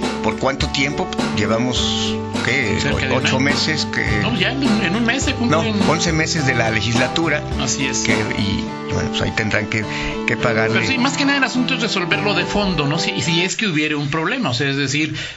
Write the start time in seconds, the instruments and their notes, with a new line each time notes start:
Already playing: fingered electric bass D2
0.01 twelve-string acoustic guitar D3 A3 D4 F#4, snare, closed hi-hat
0.31 twelve-string acoustic guitar A3 D4 F#4, closed hi-hat
0.60 fingered electric bass D2, twelve-string acoustic guitar D3 A3 D4, kick, closed hi-hat
0.64 twelve-string acoustic guitar F#4
0.90 twelve-string acoustic guitar A3 D4 F#4, closed hi-hat
1.17 twelve-string acoustic guitar D3 A3 D4 F#4, snare, closed hi-hat
1.46 twelve-string acoustic guitar D4 F#4, closed hi-hat
1.51 twelve-string acoustic guitar A3
1.76 fingered electric bass G1, twelve-string acoustic guitar G3 A3 D4 G4, kick, closed hi-hat
2.04 twelve-string acoustic guitar A3 D4 G4, closed hi-hat
2.33 twelve-string acoustic guitar G3 A3 D4 G4, snare, closed hi-hat
2.62 fingered electric bass G1, twelve-string acoustic guitar A3 D4 G4, closed hi-hat
2.91 fingered electric bass G1, twelve-string acoustic guitar G3 A3 D4 G4, kick, closed hi-hat
3.20 twelve-string acoustic guitar A3 D4 G4, closed hi-hat
3.48 twelve-string acoustic guitar G3 A3 D4 G4, snare, closed hi-hat
3.77 twelve-string acoustic guitar A3 D4 G4, closed hi-hat
3.93 snare
4.06 fingered electric bass C2, twelve-string acoustic guitar C3 E3 G3 E4 G4, kick, closed hi-hat
4.35 fingered electric bass C2, twelve-string acoustic guitar G3 E4 G4, closed hi-hat
4.64 twelve-string acoustic guitar C3 E3 G3 E4 G4, snare, closed hi-hat
4.93 twelve-string acoustic guitar G3 E4 G4, closed hi-hat
5.21 fingered electric bass G1, twelve-string acoustic guitar G3 A3 D4 G4, kick, closed hi-hat
5.50 twelve-string acoustic guitar A3 D4 G4, closed hi-hat
5.79 twelve-string acoustic guitar G3 A3 D4 G4, snare, closed hi-hat
6.07 fingered electric bass E1, twelve-string acoustic guitar E3 G3 E4 G4, kick, closed hi-hat
6.36 twelve-string acoustic guitar E2 B2 E3 G3 E4 G4, closed hi-hat
6.52 snare
6.64 twelve-string acoustic guitar E3 G3 E4 G4, closed hi-hat
6.93 twelve-string acoustic guitar E2 B2 E3 G3 E4 G4, snare, closed hi-hat
7.22 fingered electric bass C2, twelve-string acoustic guitar E3 G3 E4 G4, closed hi-hat
7.51 fingered electric bass D2, twelve-string acoustic guitar F#3 A3 D4 E4, kick, closed hi-hat
7.79 twelve-string acoustic guitar D4 E4, closed hi-hat
7.84 twelve-string acoustic guitar A3
8.08 twelve-string acoustic guitar D3 F#3 A3 D4, snare, closed hi-hat
8.12 twelve-string acoustic guitar E4
8.37 twelve-string acoustic guitar D4 E4, closed hi-hat
8.42 twelve-string acoustic guitar A3
8.52 kick
8.66 twelve-string acoustic guitar D3 A3 D4 G4
8.96 twelve-string acoustic guitar A3 D4 G4
9.24 twelve-string acoustic guitar D3 A3 D4 G4
9.52 twelve-string acoustic guitar A3 D4 E4
9.81 twelve-string acoustic guitar A2 D3 A3 D4 E4
10.10 twelve-string acoustic guitar A3 D4 E4
10.39 twelve-string acoustic guitar D3 A3 D4 E4
10.69 twelve-string acoustic guitar G3 D4 E4
10.96 twelve-string acoustic guitar C3 E3 G3 D4 E4
11.25 twelve-string acoustic guitar G3 D4 E4
11.54 twelve-string acoustic guitar E3 G3 D4 E4
11.82 twelve-string acoustic guitar G3 D4 E4
12.10 twelve-string acoustic guitar G2 D3 G3 B3 D4 G4
12.39 twelve-string acoustic guitar G3 B3 D4 G4
12.66 twelve-string acoustic guitar G3 B3 D4 G4
12.95 twelve-string acoustic guitar G3 B3 D4 G4
13.23 twelve-string acoustic guitar D3 G3 D4 A4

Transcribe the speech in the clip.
¿Por cuánto tiempo? Llevamos, un ocho meses que... No, ya en, un mes se No, cumplen. 11 meses de la legislatura. Así es. Que, y, bueno, pues ahí tendrán que, que pagarle. Pero sí, más que nada el asunto es resolverlo de fondo, ¿no? Si, si es que hubiera un problema, o sea, es decir,